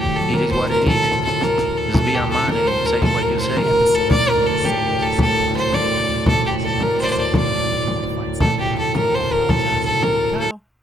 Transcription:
0.00 4.11 D2 medium
0.00 4.10 A2 medium
0.00 0.17 G4 medium
0.16 0.35 A4 medium
0.34 0.50 A#4 medium
0.34 frame drum medium
0.51 0.68 C5 medium
0.69 0.86 A#4 medium
0.69 frame drum soft
0.87 1.21 A4 medium
0.87 frame drum medium
1.24 1.45 A4 medium
1.41 1.79 A#4 medium
1.41 frame drum medium
1.76 1.95 A4 medium
1.76 frame drum soft
1.94 2.15 A4 medium
1.94 frame drum medium
2.14 2.30 G4 medium
2.31 2.48 A4 medium
2.48 2.68 A#4 medium
2.48 frame drum medium
2.67 2.87 C5 medium
2.85 3.03 A#4 medium
2.85 frame drum soft
3.02 3.23 A4 medium
3.02 frame drum medium
3.20 3.39 A#4 medium
3.20 frame drum soft
3.39 3.58 C5 medium
3.39 frame drum soft
3.57 3.96 A#4 medium
3.57 frame drum medium
3.94 4.10 A4 medium
4.11 8.40 D2 medium
4.11 8.41 A2 medium
4.11 4.31 D5 loud
4.11 frame drum medium
4.29 4.48 A#4 medium
4.46 4.66 A4 medium
4.65 5.04 G4 medium
4.65 frame drum medium
5.01 5.19 A4 medium
5.01 frame drum soft
5.18 5.53 A4 medium
5.18 frame drum medium
5.56 5.76 C5 medium
5.73 6.27 D5 medium
5.73 frame drum medium
6.09 frame drum soft
6.26 6.44 A4 medium
6.26 frame drum medium
6.46 6.54 G4 medium
6.64 6.84 A4 medium
6.80 6.99 A#4 medium
6.80 frame drum medium
7.01 7.05 C5 medium
7.01 7.12 D5 medium
7.10 7.20 C5 medium
7.17 7.35 D5 medium
7.17 frame drum soft
7.34 8.03 D5 medium
7.34 frame drum medium
7.70 frame drum soft
7.87 frame drum soft
8.05 frame drum soft
8.40 10.51 D2 medium
8.40 10.51 A2 medium
8.40 8.58 A4 medium
8.40 frame drum medium
8.59 8.76 G4 medium
8.78 8.94 A4 medium
8.95 9.16 A#4 medium
8.95 frame drum medium
9.15 9.33 C5 medium
9.31 9.51 A#4 medium
9.31 frame drum soft
9.49 9.84 A4 medium
9.49 frame drum medium
9.85 10.04 A4 medium
10.02 10.38 A#4 medium
10.02 frame drum medium
10.38 10.51 A4 medium
10.38 frame drum soft

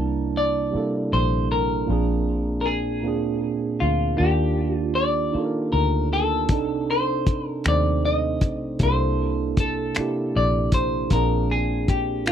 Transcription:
0.00 0.70 C2 medium
0.00 0.33 C3 medium
0.00 0.33 G3 medium
0.00 0.34 A#3 medium
0.00 0.34 D4 medium
0.00 0.38 E4 medium
0.00 0.31 A#4 medium
0.00 0.35 A5 medium
0.37 1.13 D5 medium
0.71 1.48 C3 medium
0.71 1.49 G3 medium
0.71 1.49 A#3 medium
0.71 1.50 D4 soft
0.71 muted fingered electric bass stroke soft
0.76 1.50 E4 soft
0.76 1.51 A4 medium
1.13 1.85 A#1 medium
1.13 1.48 C5 medium
1.52 2.60 A#4 medium
1.87 3.04 A#1 medium
1.87 2.63 A#2 medium
1.87 2.64 A#3 medium
1.87 2.65 C4 medium
1.87 2.65 D4 medium
1.92 2.66 G#4 medium
2.61 2.67 A#4 medium
2.66 3.80 G#4 medium
3.02 3.77 D2 medium
3.02 3.79 A#2 medium
3.02 3.79 A#3 medium
3.02 3.80 C4 medium
3.06 3.81 D4 medium
3.06 3.82 G#4 medium
3.80 4.16 D2 medium
3.80 4.18 F4 medium
4.17 5.31 D#2 medium
4.17 4.94 D#3 medium
4.17 4.95 A#3 medium
4.17 4.95 D4 medium
4.17 4.76 G4 medium
4.21 4.96 F4 medium
4.21 4.97 G4 medium
4.76 4.98 F4 medium
4.95 5.72 D5 medium
5.32 6.10 A#3 medium
5.32 6.11 D4 medium
5.32 6.09 D#4 medium
5.32 muted fingered electric bass stroke soft
5.37 6.12 F4 medium
5.37 5.43 A4 soft
5.45 6.16 A#4 medium
5.72 6.50 D2 medium
5.72 6.08 A#4 medium
6.13 6.90 A4 medium
6.48 7.61 C2 loud
6.48 7.25 C3 medium
6.48 7.26 C4 medium
6.48 7.27 D4 medium
6.48 kick medium
6.48 closed hi-hat medium
6.52 7.27 D#4 medium
6.52 7.28 A4 medium
6.91 7.48 C5 medium
7.27 kick medium
7.27 closed hi-hat medium
7.48 7.68 A#4 medium
7.64 8.42 D#2 medium
7.64 8.41 C3 medium
7.64 8.42 A3 medium
7.64 8.41 C4 medium
7.64 finger snap loud
7.64 closed hi-hat medium
7.68 8.43 D#4 medium
7.68 8.43 C5 medium
7.68 8.05 D5 medium
8.05 8.83 D#5 medium
8.41 8.77 B1 medium
8.41 kick medium
8.41 closed hi-hat medium
8.79 9.92 C2 medium
8.79 9.56 C3 medium
8.79 9.56 A#3 medium
8.79 9.57 D4 medium
8.79 kick medium
8.79 closed hi-hat medium
8.83 9.58 E4 medium
8.83 8.89 G#4 medium
8.83 9.61 C5 medium
8.91 9.62 A4 medium
9.57 10.38 A4 medium
9.57 kick medium
9.57 closed hi-hat medium
9.95 10.71 C3 medium
9.95 10.72 A#3 medium
9.95 10.73 D4 medium
9.95 finger snap loud
9.95 muted fingered electric bass stroke soft
9.95 closed hi-hat medium
9.99 10.74 E4 medium
9.99 10.74 G4 medium
10.36 11.08 A#1 medium
10.36 10.74 D5 medium
10.72 11.12 C5 medium
10.72 kick medium
10.72 closed hi-hat medium
11.10 12.29 A#1 medium
11.10 11.86 A#2 medium
11.10 11.87 A#3 medium
11.10 11.88 C4 medium
11.10 11.48 A#4 medium
11.10 kick medium
11.10 closed hi-hat medium
11.14 11.89 D4 medium
11.14 11.89 G#4 medium
11.51 11.86 G#4 medium
11.88 12.27 G4 medium
11.88 kick medium
11.88 closed hi-hat medium
12.24 12.32 A#2 medium
12.24 12.32 A#3 medium
12.24 12.32 C4 medium
12.24 12.32 D4 medium
12.24 12.32 F4 medium
12.24 finger snap loud
12.24 closed hi-hat medium
12.29 12.32 D2 medium

